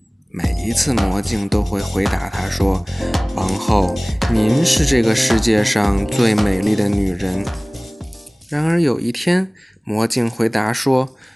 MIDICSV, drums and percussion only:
0, 0, Header, 1, 2, 480
1, 0, Start_track
1, 0, Tempo, 540541
1, 392, Time_signature, 4, 2, 24, 8
1, 9728, End_track
2, 0, Start_track
2, 0, Title_t, "Drums"
2, 390, Note_on_c, 9, 36, 108
2, 394, Note_on_c, 9, 42, 68
2, 478, Note_off_c, 9, 36, 0
2, 483, Note_off_c, 9, 42, 0
2, 516, Note_on_c, 9, 42, 50
2, 604, Note_off_c, 9, 42, 0
2, 624, Note_on_c, 9, 46, 87
2, 712, Note_off_c, 9, 46, 0
2, 748, Note_on_c, 9, 42, 49
2, 836, Note_off_c, 9, 42, 0
2, 870, Note_on_c, 9, 36, 109
2, 872, Note_on_c, 9, 39, 118
2, 877, Note_on_c, 9, 42, 67
2, 959, Note_off_c, 9, 36, 0
2, 961, Note_off_c, 9, 39, 0
2, 966, Note_off_c, 9, 42, 0
2, 989, Note_on_c, 9, 42, 46
2, 1078, Note_off_c, 9, 42, 0
2, 1115, Note_on_c, 9, 46, 93
2, 1204, Note_off_c, 9, 46, 0
2, 1232, Note_on_c, 9, 42, 55
2, 1321, Note_off_c, 9, 42, 0
2, 1350, Note_on_c, 9, 36, 107
2, 1354, Note_on_c, 9, 42, 65
2, 1439, Note_off_c, 9, 36, 0
2, 1442, Note_off_c, 9, 42, 0
2, 1474, Note_on_c, 9, 42, 56
2, 1563, Note_off_c, 9, 42, 0
2, 1592, Note_on_c, 9, 46, 104
2, 1681, Note_off_c, 9, 46, 0
2, 1712, Note_on_c, 9, 42, 55
2, 1801, Note_off_c, 9, 42, 0
2, 1830, Note_on_c, 9, 36, 107
2, 1831, Note_on_c, 9, 42, 69
2, 1832, Note_on_c, 9, 39, 109
2, 1919, Note_off_c, 9, 36, 0
2, 1920, Note_off_c, 9, 42, 0
2, 1921, Note_off_c, 9, 39, 0
2, 1953, Note_on_c, 9, 42, 51
2, 2041, Note_off_c, 9, 42, 0
2, 2072, Note_on_c, 9, 46, 96
2, 2160, Note_off_c, 9, 46, 0
2, 2193, Note_on_c, 9, 42, 52
2, 2282, Note_off_c, 9, 42, 0
2, 2310, Note_on_c, 9, 36, 114
2, 2313, Note_on_c, 9, 42, 72
2, 2399, Note_off_c, 9, 36, 0
2, 2402, Note_off_c, 9, 42, 0
2, 2437, Note_on_c, 9, 42, 52
2, 2525, Note_off_c, 9, 42, 0
2, 2548, Note_on_c, 9, 46, 91
2, 2637, Note_off_c, 9, 46, 0
2, 2672, Note_on_c, 9, 42, 44
2, 2761, Note_off_c, 9, 42, 0
2, 2790, Note_on_c, 9, 36, 119
2, 2790, Note_on_c, 9, 42, 73
2, 2795, Note_on_c, 9, 39, 116
2, 2879, Note_off_c, 9, 36, 0
2, 2879, Note_off_c, 9, 42, 0
2, 2884, Note_off_c, 9, 39, 0
2, 2921, Note_on_c, 9, 42, 49
2, 3009, Note_off_c, 9, 42, 0
2, 3033, Note_on_c, 9, 46, 93
2, 3121, Note_off_c, 9, 46, 0
2, 3152, Note_on_c, 9, 42, 50
2, 3241, Note_off_c, 9, 42, 0
2, 3267, Note_on_c, 9, 42, 71
2, 3270, Note_on_c, 9, 36, 115
2, 3356, Note_off_c, 9, 42, 0
2, 3359, Note_off_c, 9, 36, 0
2, 3396, Note_on_c, 9, 42, 48
2, 3485, Note_off_c, 9, 42, 0
2, 3516, Note_on_c, 9, 46, 105
2, 3605, Note_off_c, 9, 46, 0
2, 3631, Note_on_c, 9, 36, 62
2, 3632, Note_on_c, 9, 42, 51
2, 3720, Note_off_c, 9, 36, 0
2, 3721, Note_off_c, 9, 42, 0
2, 3750, Note_on_c, 9, 39, 114
2, 3751, Note_on_c, 9, 36, 117
2, 3752, Note_on_c, 9, 42, 77
2, 3839, Note_off_c, 9, 39, 0
2, 3840, Note_off_c, 9, 36, 0
2, 3841, Note_off_c, 9, 42, 0
2, 3871, Note_on_c, 9, 42, 52
2, 3960, Note_off_c, 9, 42, 0
2, 3988, Note_on_c, 9, 46, 96
2, 4077, Note_off_c, 9, 46, 0
2, 4112, Note_on_c, 9, 42, 54
2, 4201, Note_off_c, 9, 42, 0
2, 4229, Note_on_c, 9, 42, 73
2, 4231, Note_on_c, 9, 36, 118
2, 4318, Note_off_c, 9, 42, 0
2, 4320, Note_off_c, 9, 36, 0
2, 4352, Note_on_c, 9, 42, 57
2, 4441, Note_off_c, 9, 42, 0
2, 4469, Note_on_c, 9, 46, 97
2, 4558, Note_off_c, 9, 46, 0
2, 4589, Note_on_c, 9, 42, 51
2, 4678, Note_off_c, 9, 42, 0
2, 4710, Note_on_c, 9, 36, 117
2, 4711, Note_on_c, 9, 42, 73
2, 4712, Note_on_c, 9, 39, 122
2, 4799, Note_off_c, 9, 36, 0
2, 4799, Note_off_c, 9, 42, 0
2, 4801, Note_off_c, 9, 39, 0
2, 4825, Note_on_c, 9, 42, 54
2, 4914, Note_off_c, 9, 42, 0
2, 4950, Note_on_c, 9, 46, 92
2, 5039, Note_off_c, 9, 46, 0
2, 5069, Note_on_c, 9, 42, 51
2, 5158, Note_off_c, 9, 42, 0
2, 5184, Note_on_c, 9, 42, 70
2, 5192, Note_on_c, 9, 36, 124
2, 5273, Note_off_c, 9, 42, 0
2, 5280, Note_off_c, 9, 36, 0
2, 5305, Note_on_c, 9, 42, 51
2, 5394, Note_off_c, 9, 42, 0
2, 5430, Note_on_c, 9, 46, 113
2, 5519, Note_off_c, 9, 46, 0
2, 5550, Note_on_c, 9, 42, 54
2, 5639, Note_off_c, 9, 42, 0
2, 5671, Note_on_c, 9, 39, 118
2, 5672, Note_on_c, 9, 36, 120
2, 5676, Note_on_c, 9, 42, 69
2, 5760, Note_off_c, 9, 39, 0
2, 5761, Note_off_c, 9, 36, 0
2, 5764, Note_off_c, 9, 42, 0
2, 5794, Note_on_c, 9, 42, 53
2, 5883, Note_off_c, 9, 42, 0
2, 5915, Note_on_c, 9, 46, 99
2, 6004, Note_off_c, 9, 46, 0
2, 6042, Note_on_c, 9, 42, 47
2, 6131, Note_off_c, 9, 42, 0
2, 6151, Note_on_c, 9, 36, 122
2, 6155, Note_on_c, 9, 42, 77
2, 6240, Note_off_c, 9, 36, 0
2, 6243, Note_off_c, 9, 42, 0
2, 6272, Note_on_c, 9, 42, 54
2, 6361, Note_off_c, 9, 42, 0
2, 6388, Note_on_c, 9, 46, 101
2, 6477, Note_off_c, 9, 46, 0
2, 6516, Note_on_c, 9, 42, 53
2, 6604, Note_off_c, 9, 42, 0
2, 6630, Note_on_c, 9, 36, 124
2, 6630, Note_on_c, 9, 42, 68
2, 6638, Note_on_c, 9, 39, 110
2, 6719, Note_off_c, 9, 36, 0
2, 6719, Note_off_c, 9, 42, 0
2, 6727, Note_off_c, 9, 39, 0
2, 6746, Note_on_c, 9, 42, 53
2, 6834, Note_off_c, 9, 42, 0
2, 6878, Note_on_c, 9, 46, 106
2, 6967, Note_off_c, 9, 46, 0
2, 6991, Note_on_c, 9, 42, 52
2, 7079, Note_off_c, 9, 42, 0
2, 7110, Note_on_c, 9, 36, 120
2, 7115, Note_on_c, 9, 42, 73
2, 7198, Note_off_c, 9, 36, 0
2, 7204, Note_off_c, 9, 42, 0
2, 7233, Note_on_c, 9, 42, 59
2, 7322, Note_off_c, 9, 42, 0
2, 7352, Note_on_c, 9, 46, 109
2, 7441, Note_off_c, 9, 46, 0
2, 7469, Note_on_c, 9, 42, 49
2, 7470, Note_on_c, 9, 36, 62
2, 7558, Note_off_c, 9, 42, 0
2, 7559, Note_off_c, 9, 36, 0
2, 7589, Note_on_c, 9, 36, 120
2, 7591, Note_on_c, 9, 39, 117
2, 7595, Note_on_c, 9, 42, 74
2, 7678, Note_off_c, 9, 36, 0
2, 7680, Note_off_c, 9, 39, 0
2, 7684, Note_off_c, 9, 42, 0
2, 7711, Note_on_c, 9, 42, 57
2, 7799, Note_off_c, 9, 42, 0
2, 7830, Note_on_c, 9, 46, 88
2, 7918, Note_off_c, 9, 46, 0
2, 7950, Note_on_c, 9, 42, 50
2, 8038, Note_off_c, 9, 42, 0
2, 9728, End_track
0, 0, End_of_file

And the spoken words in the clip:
每一次魔镜都会回答她说：“王后，您是这个世界上最美丽的女人。”然而有一天，魔镜回答说